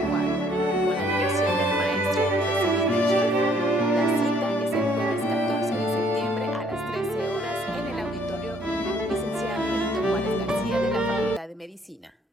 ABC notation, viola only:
X:1
M:2/4
L:1/16
Q:1/4=127
K:Glyd
V:1 name="Viola"
F,8 | D8- | D8 | [K:Dm] D8- |
D8 | ^C4 D4 | D4 F2 D2 | F2 G A G2 F2- |
F2 E D z4 | E2 G A G2 F2 | E2 F ^F G2 A2 | d2 c2 B2 A2 |]